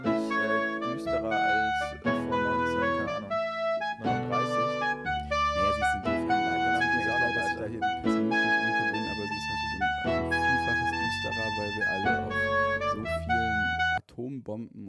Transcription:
<<
  \new Staff \with { instrumentName = "Bandoneon" } { \time 4/4 \key a \major \tempo 4 = 120 e''8 cis''4 d''8 e''8 fis''4 d''8 | cis''8 b'4 cis''8 d''8 e''4 gis''8 | fis''8 d''4 gis''8 fis''8 d''4 fis''8 | e''8 fis''4 gis''4. r8 fis''8 |
e''8 gis''4~ gis''16 a''8. a''4 fis''8 | e''8 gis''4~ gis''16 a''8. a''4 gis''8 | fis''8 cis''4 d''8 e''8 fis''4 fis''8 | }
  \new Staff \with { instrumentName = "Nylon-string guitar" } { \time 4/4 \key a \major <e a cis' e'>2 r2 | <b, e gis b e'>2 r2 | <b, d b d' fis'>2 r2 | <b, e gis b e'>1 |
<e a cis' e'>2 r2 | <b, e gis b fis'>2 r2 | <d a d' fis'>2 r2 | }
  \new Staff \with { instrumentName = "Upright bass" } { \clef bass \time 4/4 \key a \major a,,2 d,2 | e,2 a,,2 | b,,2 d,2 | e,1 |
a,,2 d,2 | e,2 fis,,2 | fis,,2 e,2 | }
>>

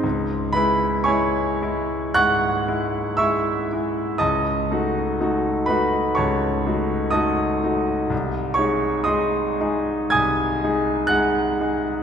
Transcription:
\new Staff \with { instrumentName = "Grand piano" } { \time 4/4 \key cis \minor \tempo 4 = 61 << { r8 <b' b''>8 <cis'' gis'' cis'''>4 <fis'' cis''' fis'''>4 <e'' cis''' e'''>4 | <dis'' a'' dis'''>4. <b' b''>8 <cis'' a'' cis'''>4 <dis'' a'' dis'''>4 | r8 <cis'' cis'''>8 <dis'' bis'' dis'''>4 <gis'' dis''' gis'''>4 <fis'' fis'''>4 | } \\ { cis,8 <gis e'>8 <gis e'>8 <gis e'>8 gis,8 <gis e'>8 <gis e'>8 <gis e'>8 | cis,8 <a dis' fis'>8 <a dis' fis'>8 <a dis' fis'>8 cis,8 <a dis' fis'>8 <a dis' fis'>8 <a dis' fis'>8 | bis,,8 <gis dis' gis'>8 <gis dis' gis'>8 <gis dis' gis'>8 bis,,8 <gis dis' gis'>8 <gis dis' gis'>8 <gis dis' gis'>8 | } >> }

